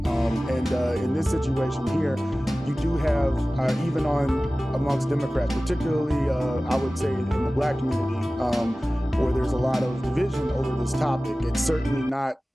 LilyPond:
<<
  \new Staff \with { instrumentName = "Tine electric piano" } { \time 5/4 \key c \mixolydian \tempo 4 = 99 e'8 d'8 c'8 g'8 a'8 g'8 e'8 e'8 c'8 d'8 | e'8 d'8 c'8 g'8 a'8 g'8 e'8 e'8 c'8 d'8 | e'8 d'8 c'8 g'8 a'8 g'8 e'8 e'8 c'8 d'8 | e'8 d'8 c'8 g'8 a'8 g'8 e'8 e'8 c'8 d'8 | }
  \new Staff \with { instrumentName = "Tonewheel organ" } { \time 5/4 \key c \mixolydian << { r1 r4 | r1 r4 | r1 r4 | r1 e''8 g''8 | } \\ { <bes d' e' g'>1~ <bes d' e' g'>4~ | <bes d' e' g'>1~ <bes d' e' g'>4 | <bes d' e' g'>1~ <bes d' e' g'>4~ | <bes d' e' g'>1~ <bes d' e' g'>4 | } >> }
  \new Staff \with { instrumentName = "Fretless electric bass" } { \clef bass \time 5/4 \key c \mixolydian c,8. e,8. g,8. c8. g,8. c,8 r16 bes,,8 | bes,,8. c8. c,8. c,8. c8 r16 bes,,8. c16 r16 | c,8. e,8. g,8. c8. g,8. c,8 r16 bes,,8 | bes,,8. c8. c,8. c,8. c8 r16 bes,,8. c16 r16 | }
  \new DrumStaff \with { instrumentName = "Drums" } \drummode { \time 5/4 <cymc bd>8 hh8 <hh sn>8 hh8 <hh bd>8 hh8 <hh sn>8 hh8 <hh sn>8 hh8 | <hh bd>8 hh8 <hh sn>8 hh8 <hh bd>8 hh8 <hh sn>8 hh8 <hh sn>8 hh8 | <hh bd>8 hh8 <hh sn>8 hh8 <hh bd>8 <hh sn>8 hh8 hh8 <hh sn>8 hh8 | <hh bd>8 hh8 <hh sn>8 hh8 <hh sn>8 hh8 hh8 hh8 <hh sn>8 hh8 | }
>>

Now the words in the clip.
Um, and uh, in this situation here, you do have uh, even on amongst Democrats, particularly uh, I would say in the Black community, um, where there's a lot of division over this topic. It's certainly not